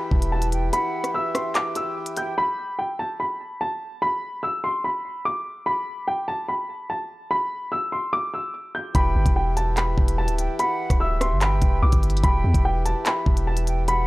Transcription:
0.00 2.33 E3 medium
0.00 2.33 E4 medium
0.00 2.34 G4 medium
0.00 2.34 B4 medium
0.00 0.30 B5 medium
0.11 0.71 E1 loud
0.11 kick medium
0.22 closed hi-hat medium
0.32 0.52 A5 medium
0.32 0.71 A5 medium
0.42 closed hi-hat medium
0.52 0.72 G5 medium
0.52 closed hi-hat medium
0.73 1.12 F#5 medium
0.73 1.12 B5 loud
0.73 closed hi-hat medium
1.04 cross-stick medium
1.04 closed hi-hat medium
1.14 1.53 E5 medium
1.14 1.32 E6 medium
1.35 1.52 C6 medium
1.35 cross-stick loud
1.35 closed hi-hat medium
1.55 1.73 D6 loud
1.55 clap loud
1.55 closed hi-hat medium
1.75 2.15 E6 medium
1.75 closed hi-hat medium
2.06 closed hi-hat medium
2.17 2.36 G5 medium
2.17 2.34 G6 medium
2.17 closed hi-hat medium
2.38 2.76 B5 loud
2.79 2.96 G5 medium
2.99 3.16 A5 medium
3.20 3.58 B5 medium
3.61 3.99 A5 medium
4.02 4.40 B5 loud
4.43 4.60 E6 medium
4.64 4.81 C6 medium
4.84 5.23 B5 medium
5.25 5.64 D6 medium
5.66 6.05 B5 loud
6.08 6.25 G5 medium
6.28 6.45 A5 medium
6.48 6.87 B5 medium
6.90 7.28 A5 medium
7.31 7.69 B5 loud
7.72 7.89 E6 medium
7.92 8.10 C6 medium
8.13 8.30 D6 loud
8.34 8.72 E6 medium
8.75 8.92 G6 medium
8.95 9.15 E1 loud
8.95 14.07 E3 medium
8.95 14.07 E4 medium
8.95 14.07 G4 medium
8.95 14.07 B4 medium
8.95 9.34 G5 loud
8.95 9.34 B5 loud
8.95 kick loud
8.95 closed hi-hat medium
9.15 9.25 G1 loud
9.26 9.95 E1 loud
9.26 kick loud
9.26 closed hi-hat medium
9.36 9.53 G5 medium
9.57 9.74 A5 medium
9.57 closed hi-hat medium
9.77 10.16 B5 medium
9.77 clap loud
9.77 closed hi-hat medium
9.98 10.30 E1 loud
9.98 kick medium
10.08 closed hi-hat medium
10.18 10.38 A5 medium
10.18 10.57 A5 medium
10.28 10.48 D1 loud
10.28 closed hi-hat medium
10.39 10.58 G5 medium
10.39 closed hi-hat medium
10.59 10.98 F#5 loud
10.59 10.98 B5 loud
10.59 closed hi-hat medium
10.90 11.33 D1 loud
10.90 kick loud
10.90 cross-stick medium
10.90 closed hi-hat medium
11.00 11.39 E5 medium
11.00 11.18 E6 medium
11.21 11.38 C6 medium
11.21 cross-stick loud
11.21 closed hi-hat medium
11.31 11.60 G1 loud
11.41 11.80 G5 medium
11.41 11.80 B5 medium
11.41 clap loud
11.41 closed hi-hat medium
11.62 11.82 E1 loud
11.62 kick medium
11.62 closed hi-hat medium
11.82 11.92 B1 loud
11.82 12.21 D6 medium
11.92 12.22 G1 loud
11.92 kick loud
11.92 closed hi-hat medium
12.03 closed hi-hat medium
12.10 closed hi-hat medium
12.17 closed hi-hat medium
12.23 12.43 E1 loud
12.23 12.62 G5 loud
12.23 12.62 B5 loud
12.23 kick loud
12.23 closed hi-hat medium
12.44 12.54 E2 loud
12.54 12.94 E1 loud
12.54 kick medium
12.54 closed hi-hat medium
12.65 12.82 G5 medium
12.85 13.03 A5 medium
12.85 closed hi-hat medium
13.06 13.45 B5 medium
13.06 clap loud
13.06 closed hi-hat medium
13.26 14.07 E1 loud
13.26 kick medium
13.37 closed hi-hat medium
13.47 13.67 A5 medium
13.47 13.86 A5 medium
13.57 closed hi-hat medium
13.67 13.87 G5 medium
13.67 closed hi-hat medium
13.88 14.07 F#5 loud
13.88 14.07 B5 loud
13.88 closed hi-hat medium

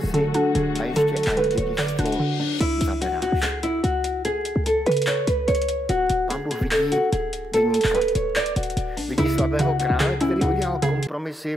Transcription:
0.00 0.33 D1 loud
0.00 0.13 D3 medium
0.00 2.57 D3 medium
0.00 2.57 F#3 medium
0.00 2.57 A3 medium
0.00 2.57 F#4 medium
0.14 0.54 D3 medium
0.14 0.30 A4 medium
0.14 closed hi-hat medium
0.34 1.37 D4 medium
0.34 0.51 F#4 medium
0.34 closed hi-hat medium
0.55 1.24 D1 loud
0.55 0.95 D3 medium
0.55 0.93 G#4 medium
0.55 closed hi-hat medium
0.75 closed hi-hat medium
0.96 1.36 D3 medium
0.96 1.35 A4 medium
0.96 closed hi-hat medium
1.16 closed hi-hat medium
1.23 1.56 D1 loud
1.23 clap medium
1.23 closed hi-hat medium
1.30 closed hi-hat medium
1.37 1.77 D3 medium
1.37 1.54 B4 medium
1.37 closed hi-hat medium
1.44 closed hi-hat medium
1.51 closed hi-hat soft
1.58 1.97 D1 loud
1.58 1.74 C#5 medium
1.58 closed hi-hat medium
1.78 2.18 D3 medium
1.78 1.95 D5 medium
1.78 clap loud
1.78 closed hi-hat soft
1.78 reverse cymbal medium
1.88 closed hi-hat medium
1.99 2.18 D1 loud
1.99 2.60 D4 medium
1.99 2.37 F#4 medium
1.99 closed hi-hat medium
2.06 closed hi-hat medium
2.12 closed hi-hat soft
2.19 2.60 D3 medium
2.39 2.56 D4 medium
2.60 2.80 C#2 loud
2.60 2.99 E4 loud
2.60 closed hi-hat medium
2.60 crash medium
2.81 3.30 C#2 loud
2.81 closed hi-hat medium
3.01 3.18 F#4 medium
3.01 closed hi-hat medium
3.22 3.39 F#4 medium
3.22 closed hi-hat medium
3.32 3.82 C#2 loud
3.42 3.59 G#4 loud
3.42 clap loud
3.42 closed hi-hat medium
3.63 3.80 E4 medium
3.63 closed hi-hat medium
3.83 4.53 C#2 loud
3.83 4.22 F#4 medium
3.83 closed hi-hat medium
4.04 closed hi-hat medium
4.25 4.63 G#4 loud
4.25 closed hi-hat medium
4.45 closed hi-hat medium
4.56 4.85 C#2 loud
4.66 4.83 A4 medium
4.66 closed hi-hat medium
4.86 5.26 C#3 loud
4.86 5.03 B4 medium
4.86 closed hi-hat soft
4.91 closed hi-hat medium
4.97 closed hi-hat medium
5.02 closed hi-hat medium
5.07 5.24 C#5 medium
5.07 clap loud
5.07 closed hi-hat medium
5.27 5.47 C#2 loud
5.27 5.44 B4 medium
5.27 closed hi-hat medium
5.48 5.87 C#2 loud
5.48 5.86 C#5 medium
5.48 closed hi-hat medium
5.55 closed hi-hat medium
5.62 closed hi-hat medium
5.69 closed hi-hat medium
5.89 6.09 D1 loud
5.89 6.28 F#4 loud
5.89 closed hi-hat medium
6.09 6.39 D1 loud
6.09 closed hi-hat medium
6.30 6.47 G#4 medium
6.30 closed hi-hat medium
6.51 6.67 G#4 medium
6.51 closed hi-hat medium
6.61 6.91 D1 loud
6.71 6.88 A4 medium
6.71 clap loud
6.71 closed hi-hat medium
6.92 7.08 F#4 medium
6.92 closed hi-hat medium
7.12 7.81 D1 loud
7.12 7.51 G#4 medium
7.12 closed hi-hat medium
7.33 closed hi-hat medium
7.54 7.92 A4 loud
7.54 closed hi-hat medium
7.74 closed hi-hat medium
7.81 8.14 D1 loud
7.81 clap medium
7.81 closed hi-hat medium
7.88 closed hi-hat medium
7.95 8.11 B4 medium
7.95 closed hi-hat medium
8.01 closed hi-hat medium
8.08 closed hi-hat soft
8.15 8.55 D1 loud
8.15 8.32 C#5 medium
8.15 closed hi-hat medium
8.36 8.53 D5 medium
8.36 clap loud
8.36 closed hi-hat soft
8.46 closed hi-hat medium
8.56 8.76 D1 loud
8.56 8.95 F#4 medium
8.56 closed hi-hat medium
8.63 closed hi-hat medium
8.70 closed hi-hat soft
8.77 8.99 D1 loud
8.77 closed hi-hat medium
8.97 9.17 A1 medium
8.97 9.14 D4 medium
8.97 open hi-hat medium
9.18 9.38 C#2 loud
9.18 9.58 C#3 loud
9.18 9.57 E4 loud
9.18 closed hi-hat medium
9.38 9.88 C#2 loud
9.38 closed hi-hat medium
9.59 9.99 C#3 medium
9.59 9.76 F#4 medium
9.59 closed hi-hat medium
9.79 9.96 F#4 medium
9.79 closed hi-hat medium
9.90 10.39 C#2 loud
10.00 10.40 C#3 medium
10.00 10.17 G#4 medium
10.00 clap loud
10.00 closed hi-hat medium
10.21 11.07 C#4 medium
10.21 10.37 E4 medium
10.21 closed hi-hat medium
10.41 11.07 C#2 loud
10.41 10.81 C#3 medium
10.41 10.80 F#4 medium
10.41 closed hi-hat medium
10.62 closed hi-hat medium
10.82 11.07 C#3 medium
10.82 11.07 G#4 loud
10.82 closed hi-hat medium
11.03 closed hi-hat medium

